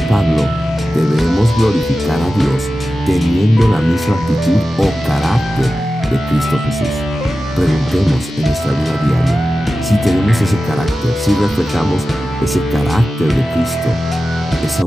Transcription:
Already playing: D2 B2 E3 E5
0.00 E2
0.38 closed hi-hat
0.59 C#2
0.77 A4, closed hi-hat
1.17 D2 D3 A3 D4 B4, kick, closed hi-hat
1.59 closed hi-hat
1.81 D2
1.97 A4, closed hi-hat
2.39 C2 A3 D4 A4, kick, snare, closed hi-hat
2.43 D3
2.80 closed hi-hat
3.01 D2
3.21 closed hi-hat
3.57 E2 B4
3.61 E2 B2 E3, kick, closed hi-hat
4.02 closed hi-hat
4.22 E2
4.38 D5
4.42 closed hi-hat
4.80 D2 E3 E5, kick, snare, closed hi-hat
4.84 E2 B2
5.21 G5, closed hi-hat
5.42 A1
5.61 F#5, closed hi-hat
6.00 D3 E5, closed hi-hat
6.04 D2 A3 D4, kick
6.39 E5
6.44 closed hi-hat
6.64 D2
6.81 D5, closed hi-hat
7.21 D4 D5
7.25 C2 D3 A3, kick, snare
7.67 snare
7.86 D2, snare
8.07 snare
8.43 E2 G3 B3 E4 G4 E5, kick, closed hi-hat
8.48 B2 E3
8.86 closed hi-hat
9.07 E2
9.23 F#5, closed hi-hat
9.64 D2 B2 E3 E5, kick, snare, closed hi-hat
9.69 E2
10.07 closed hi-hat
10.28 E2
10.44 A4, closed hi-hat
10.85 D2 D3 A3 D4 F#4 B4, kick, closed hi-hat
10.90 D4
11.29 closed hi-hat
11.50 D2
11.67 A4, closed hi-hat
12.07 C2 D4 A4, kick, snare, closed hi-hat
12.12 D3 A3
12.50 closed hi-hat
12.71 D2
12.90 closed hi-hat
13.28 E2 B2 G3 B3 G4 E5, kick, closed hi-hat
13.33 E3
13.71 closed hi-hat
13.92 E2
14.11 F#5, closed hi-hat
14.51 D2 B2 E3 E5, kick, snare, closed hi-hat
14.55 E2

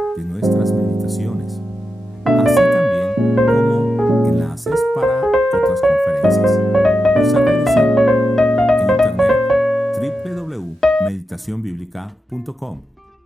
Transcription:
0.42 G#2 F#3 C4
2.26 B2 A3 D4 E5
2.46 D5
2.57 C#5
3.17 A#2 G#3 C#4
3.37 C5
3.48 A#4
3.99 G#4
4.09 A#2 G#3 C#4
4.66 A4
4.72 A#4
5.02 C5
5.23 G#4
5.34 C5
5.53 A#4
5.63 C5
5.83 C#5
6.23 G#2 F#3 C4 D#5
6.44 C5
6.75 C#5
6.85 D#5
7.05 D#5
7.15 B2 A3 D4 D5
7.36 C#5
7.47 D5
7.67 E5
7.76 A#2 G#3 C#4 D#5
7.97 C#5
8.07 C5
8.38 D#5
8.58 F5
8.69 D#5
8.89 C5
8.99 D#5
9.19 C#5
9.29 C5
9.50 C#5
10.83 D#5

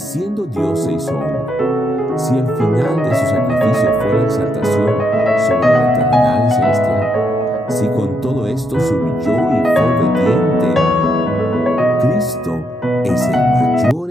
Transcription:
0.56 E3 E4 G#4
0.83 C#3
1.07 C#5
1.21 D#5
1.34 C#5
1.48 B4
1.59 C3 F#4 A4
1.98 G#4
2.10 D#3 D#4 F#4
2.48 A4
2.60 E3 G#4
2.73 B4
2.85 D#3 C#5
2.98 D#5
3.11 C#3 C#5 E5
3.36 B2 C#5
3.50 D#5
3.61 A2 C#5
3.74 D#5
3.86 C#5
4.00 B4
4.12 C#3 E4 A4
4.62 G#2 G#4 B4
4.87 C#5
5.00 D#5
5.12 A2 E5
5.19 D#5
5.26 C#5 E5
5.51 C#5
5.62 B2 D#5
5.75 F#5
5.88 E5
6.00 F#5
6.13 B2 D#5 G#5
6.51 F#5
6.62 G#2 B4 E5
7.02 D#5
7.14 A2 A4 C#5
7.40 D#5
7.54 C#5
7.68 B2 G#4 B4
7.95 C#3
8.22 B2
8.48 C#3
8.74 E2 B4
9.00 G#3 B3 E4
9.25 G#3 B3 E4 E5
9.38 F#5
9.51 G#3 B3 E4 E5
9.65 D#5
9.76 E2 C#5
10.02 F#3 B3 D#4
10.15 B4
10.26 F#3 B3 D#4 A4
10.52 F#3 B3 D#4
10.63 B4
10.76 E2 C#5
11.02 G#3 B3 E4
11.26 G#2 B4
11.39 A4
11.52 G#3 B3 E4 B4
11.66 C#5
11.78 B2 B3 F#4 D#5
12.82 B2 B4
13.09 F#3 B3 D#4 D#5
13.21 E5
13.33 B2 F#5
13.60 G#3 B3 E4
13.73 E5
13.84 B2 D#5

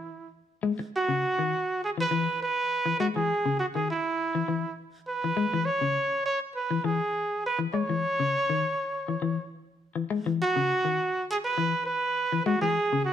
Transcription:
Already playing: E4
0.63 G#3
0.79 muted clean electric guitar stroke
0.96 F#4
1.09 C#3
1.39 D#3
1.84 G#4
1.98 E3 B4
2.11 E3
2.42 B4
2.86 E3
3.00 G#3 F#4
3.16 E3 G#4
3.46 C#3
3.59 F#4
3.75 D#3 G#4
3.90 E4
4.35 E3
4.48 E3
5.08 B4
5.24 E3
5.37 G#3
5.54 E3
5.65 C#5
5.81 C#3
6.26 C#5
6.56 B4
6.71 E3
6.84 E3 G#4
7.46 B4
7.59 E3
7.74 G#3 C#5
7.89 E3
8.20 C#3
8.50 D#3
9.08 E3
9.22 E3
9.96 E3
10.10 G#3
10.26 E3
10.42 F#4
10.56 C#3
10.85 D#3
11.31 G#4
11.45 B4
11.58 E3
11.86 B4
12.32 E3
12.46 G#3 F#4
12.61 E3 G#4
12.93 C#3
13.05 F#4

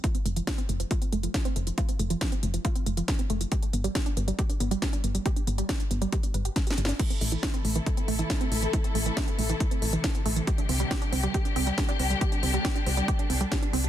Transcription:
0.04 F4, kick, closed hi-hat
0.15 C4, closed hi-hat
0.26 F1 A3, closed hi-hat
0.36 F3, closed hi-hat
0.47 F4, kick, snare, closed hi-hat
0.58 C4, closed hi-hat
0.69 F1 A3, closed hi-hat
0.80 F3, closed hi-hat
0.91 F4, kick, closed hi-hat
1.02 C4, closed hi-hat
1.12 F1 A3, closed hi-hat
1.23 F3, closed hi-hat
1.34 F4, kick, snare, closed hi-hat
1.45 C4, closed hi-hat
1.56 F1 A3, closed hi-hat
1.67 F3, closed hi-hat
1.78 F4, kick, closed hi-hat
1.89 C4, closed hi-hat
1.99 F1 A3, closed hi-hat
2.10 F3, closed hi-hat
2.21 F4, kick, snare, closed hi-hat
2.32 C4, closed hi-hat
2.43 F1 A3, closed hi-hat
2.54 F3, closed hi-hat
2.65 F4, kick, closed hi-hat
2.76 C4, closed hi-hat
2.86 F1 A3, closed hi-hat
2.97 F3, closed hi-hat
3.08 F4, kick, snare, closed hi-hat
3.19 C4, closed hi-hat
3.30 F1 A3, closed hi-hat
3.41 F3, closed hi-hat
3.52 G4, kick, closed hi-hat
3.63 D4, closed hi-hat
3.73 G1 B3, closed hi-hat
3.84 G3, closed hi-hat
3.95 G4, kick, snare, closed hi-hat
4.06 D4, closed hi-hat
4.17 G1 B3, closed hi-hat
4.28 G3, closed hi-hat
4.39 G4, kick, closed hi-hat
4.50 D4, closed hi-hat
4.60 G1 B3, closed hi-hat
4.71 G3, closed hi-hat
4.82 G4, kick, snare, closed hi-hat
4.93 D4, closed hi-hat
5.04 G1 B3, closed hi-hat
5.15 G3, closed hi-hat
5.26 G4, kick, closed hi-hat
5.36 D4, closed hi-hat
5.47 G1 B3, closed hi-hat
5.58 G3, closed hi-hat
5.69 G4, kick, snare, closed hi-hat
5.80 D4, closed hi-hat
5.91 G1 B3, closed hi-hat
6.02 G3, closed hi-hat
6.12 G4, kick, closed hi-hat
6.23 D4, closed hi-hat
6.34 G1 B4, closed hi-hat
6.45 G4, closed hi-hat
6.56 D4, kick, snare, closed hi-hat
6.67 G4, snare, closed hi-hat
6.78 G1 D4, closed hi-hat
6.85 D4, snare, closed hi-hat
6.99 C3 E3 A3 E4 A4, kick, closed hi-hat, crash
7.10 C4, closed hi-hat
7.21 A1 A3, open hi-hat
7.32 E3, closed hi-hat
7.43 E4, kick, snare, closed hi-hat
7.54 C4, closed hi-hat
7.65 A1 A3, open hi-hat
7.76 E3, closed hi-hat
7.86 E4, kick, closed hi-hat
7.97 C4, closed hi-hat
8.08 A1 A3, open hi-hat
8.19 E3, closed hi-hat
8.30 E4, kick, snare, closed hi-hat
8.41 C4, closed hi-hat
8.52 A1 A3, open hi-hat
8.62 E3, closed hi-hat
8.73 E4, kick, closed hi-hat
8.84 C4, closed hi-hat
8.95 A1 A3, open hi-hat
9.06 E3, closed hi-hat
9.17 E4, kick, snare, closed hi-hat
9.28 C4, closed hi-hat
9.39 A1 A3, open hi-hat
9.49 E3, closed hi-hat
9.60 E4, kick, closed hi-hat
9.71 C4, closed hi-hat
9.82 A1 A3, open hi-hat
9.93 E3, closed hi-hat
10.04 E4, kick, snare, closed hi-hat
10.15 C4, closed hi-hat
10.26 A1 A3, open hi-hat
10.36 E3, closed hi-hat
10.47 D3 G3 D4 G4, kick, closed hi-hat
10.58 D4, closed hi-hat
10.69 C2 C4, open hi-hat
10.80 G3, closed hi-hat
10.91 G4, kick, snare, closed hi-hat
11.02 D4, closed hi-hat
11.13 C2 C4, open hi-hat
11.23 G3, closed hi-hat
11.34 G4, kick, closed hi-hat
11.45 D4, closed hi-hat
11.56 C2 C4, open hi-hat
11.67 G3, closed hi-hat
11.78 G4, kick, snare, closed hi-hat
11.89 D4, closed hi-hat
11.99 C2 C4, open hi-hat
12.10 G3, closed hi-hat
12.21 G4, kick, closed hi-hat
12.32 D4, closed hi-hat
12.43 C2 C4, open hi-hat
12.54 G3, closed hi-hat
12.65 G4, kick, snare, closed hi-hat
12.76 D4, closed hi-hat
12.86 C2 C4, open hi-hat
12.97 G3, closed hi-hat
13.08 G4, kick, closed hi-hat
13.19 D4, closed hi-hat
13.30 C2 C4, open hi-hat
13.41 G3, closed hi-hat
13.52 G4, kick, snare, closed hi-hat
13.62 D4, closed hi-hat
13.73 C2 C4, open hi-hat
13.84 G3, closed hi-hat

